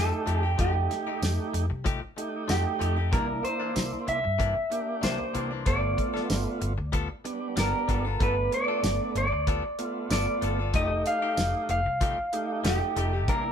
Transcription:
Already playing: fingered electric bass F2, clean electric guitar F3 A3 D#4 G4 A4, tonewheel organ A3 D#4 G4
0.12 muted clean electric guitar stroke
0.26 fingered electric bass F2, clean electric guitar F3 A3 D#4 G4, closed hi-hat
0.42 clean electric guitar A3 D#4 G4
0.58 fingered electric bass F2, clean electric guitar F3 A3 D#4 G4, tonewheel organ A3 D#4 G4, kick, closed hi-hat
0.75 muted clean electric guitar stroke
0.90 muted clean electric guitar stroke, snare, closed hi-hat
1.07 clean electric guitar A3 D#4 G4
1.22 fingered electric bass F2, muted clean electric guitar stroke, snare, closed hi-hat, tambourine
1.54 fingered electric bass F2, muted clean electric guitar stroke, closed hi-hat
1.70 fingered electric bass C2, muted clean electric guitar stroke
1.84 clean electric guitar F3 A3 D#4 G4, kick, closed hi-hat
2.01 muted clean electric guitar stroke
2.17 tonewheel organ A3 D#4 G4, muted clean electric guitar stroke, closed hi-hat
2.48 fingered electric bass F2, clean electric guitar F3 A3 D#4 G4, snare, closed hi-hat, tambourine
2.65 muted clean electric guitar stroke
2.79 fingered electric bass F2, clean electric guitar F3 A3 D#4 G4, closed hi-hat
2.96 clean electric guitar A3 D#4 G4
3.11 fingered electric bass C2, clean electric guitar C3 E3 A#3 D4 A#4, tonewheel organ A#3 D4 E4, kick, closed hi-hat
3.28 muted clean electric guitar stroke
3.43 clean electric guitar C5, muted clean electric guitar stroke, closed hi-hat
3.60 clean electric guitar E3 A#3 D4
3.75 fingered electric bass C2, muted clean electric guitar stroke, snare, closed hi-hat, tambourine
4.07 fingered electric bass C2, clean electric guitar E5, muted clean electric guitar stroke, closed hi-hat
4.24 fingered electric bass G2, muted clean electric guitar stroke
4.39 clean electric guitar C3 E3 A#3 D4, kick, closed hi-hat
4.55 muted clean electric guitar stroke
4.70 tonewheel organ A#3 D4 G4, muted clean electric guitar stroke, closed hi-hat
5.02 fingered electric bass C2, clean electric guitar C3 E3 A#3 D4 C5, snare, closed hi-hat, tambourine
5.19 muted clean electric guitar stroke
5.34 fingered electric bass C2, clean electric guitar C3 E3 A#3 D4, closed hi-hat
5.51 clean electric guitar E3 A#3 D4
5.66 fingered electric bass G1, clean electric guitar G3 B3 F4 A4 D5, tonewheel organ A3 B3 F4, kick, closed hi-hat
5.82 muted clean electric guitar stroke
5.97 muted clean electric guitar stroke, kick, closed hi-hat
6.14 clean electric guitar B3 F4 A4, snare
6.29 fingered electric bass G1, muted clean electric guitar stroke, snare, closed hi-hat, tambourine
6.61 fingered electric bass G1, muted clean electric guitar stroke, closed hi-hat
6.78 fingered electric bass D2, muted clean electric guitar stroke
6.92 clean electric guitar G3 B3 F4 A4, kick, closed hi-hat
7.09 muted clean electric guitar stroke
7.24 tonewheel organ G3 B3 D4, muted clean electric guitar stroke, closed hi-hat
7.56 fingered electric bass G1, clean electric guitar G3 B3 F4 A4 A#4, snare, closed hi-hat, tambourine
7.73 muted clean electric guitar stroke
7.88 fingered electric bass G1, clean electric guitar G3 B3 F4 A4, kick, closed hi-hat
8.05 clean electric guitar B3 F4 A4
8.20 fingered electric bass G1, clean electric guitar G3 B3 F4 A4 B4, tonewheel organ A3 B3 D4, kick, closed hi-hat
8.36 muted clean electric guitar stroke
8.52 clean electric guitar D5, muted clean electric guitar stroke, closed hi-hat
8.68 clean electric guitar B3 F4 A4
8.83 fingered electric bass G1, muted clean electric guitar stroke, snare, closed hi-hat, tambourine
9.15 fingered electric bass G1, clean electric guitar D5, muted clean electric guitar stroke, closed hi-hat
9.32 fingered electric bass D2, muted clean electric guitar stroke
9.47 clean electric guitar G3 B3 F4 A4, kick, closed hi-hat
9.64 muted clean electric guitar stroke
9.78 tonewheel organ A3 B3 F4, muted clean electric guitar stroke, closed hi-hat
10.10 fingered electric bass G1, clean electric guitar G3 B3 F4 A4 D5, snare, closed hi-hat, tambourine
10.27 muted clean electric guitar stroke
10.41 fingered electric bass G1, clean electric guitar G3 B3 F4 A4, closed hi-hat
10.59 clean electric guitar B3 F4 A4
10.74 fingered electric bass F1, clean electric guitar F3 A3 D#4 G4 D#5, tonewheel organ A3 D#4 G4, kick, closed hi-hat
10.91 muted clean electric guitar stroke
11.06 clean electric guitar F5, muted clean electric guitar stroke, closed hi-hat
11.22 clean electric guitar A3 D#4 G4
11.37 fingered electric bass F1, muted clean electric guitar stroke, snare, closed hi-hat, tambourine
11.69 fingered electric bass F1, clean electric guitar F5, muted clean electric guitar stroke, closed hi-hat
11.86 fingered electric bass C2, muted clean electric guitar stroke
12.01 clean electric guitar F3 A3 D#4 G4, kick, closed hi-hat
12.18 muted clean electric guitar stroke
12.33 tonewheel organ A3 D#4 G4, muted clean electric guitar stroke, closed hi-hat
12.64 fingered electric bass F1, clean electric guitar F3 A3 D#4 G4, snare, closed hi-hat, tambourine
12.81 muted clean electric guitar stroke
12.96 fingered electric bass F1, clean electric guitar F3 A3 D#4 G4, closed hi-hat
13.13 clean electric guitar A3 D#4 G4
13.28 fingered electric bass C2, clean electric guitar C3 E3 A#3 D4 A#4, tonewheel organ A#3 D4 E4, kick, closed hi-hat
13.45 muted clean electric guitar stroke

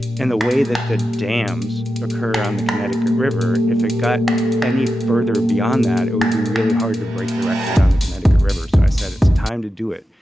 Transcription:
Already playing: analog synth pad A#3 G4
0.03 analog synth pad A4, closed hi-hat
0.17 closed hi-hat
0.41 finger snap, closed hi-hat
0.51 closed hi-hat
0.65 closed hi-hat
0.75 finger snap
0.99 closed hi-hat
1.13 closed hi-hat
1.48 closed hi-hat
1.62 closed hi-hat
1.86 closed hi-hat
1.96 closed hi-hat
2.10 closed hi-hat
2.34 finger snap, closed hi-hat
2.44 closed hi-hat
2.59 closed hi-hat
2.69 finger snap
2.93 closed hi-hat
3.07 closed hi-hat
3.31 closed hi-hat
3.41 closed hi-hat
3.55 closed hi-hat
3.80 closed hi-hat
3.90 closed hi-hat
4.04 closed hi-hat
4.28 finger snap, closed hi-hat
4.38 closed hi-hat
4.52 closed hi-hat
4.62 finger snap
4.87 closed hi-hat
5.01 closed hi-hat
5.35 closed hi-hat
5.49 closed hi-hat
5.73 closed hi-hat
5.83 closed hi-hat
5.97 closed hi-hat
6.21 finger snap, closed hi-hat
6.32 closed hi-hat
6.46 closed hi-hat
6.56 finger snap
6.70 closed hi-hat
6.80 closed hi-hat, reverse cymbal
6.94 closed hi-hat
7.18 closed hi-hat
7.28 closed hi-hat
7.42 closed hi-hat
7.67 closed hi-hat
7.76 analog synth pad A#3 G4 D5, kick, closed hi-hat
7.91 closed hi-hat
8.01 open hi-hat
8.15 closed hi-hat
8.25 kick, closed hi-hat
8.39 closed hi-hat
8.49 open hi-hat
8.63 closed hi-hat
8.74 kick, closed hi-hat
8.88 closed hi-hat
8.98 open hi-hat
9.22 kick, closed hi-hat
9.36 closed hi-hat
9.46 open hi-hat

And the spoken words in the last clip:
and the way that the dams occur on the Connecticut River if it got any further beyond that it would be really hard to break the record on the Connecticut River so I said it's time to do it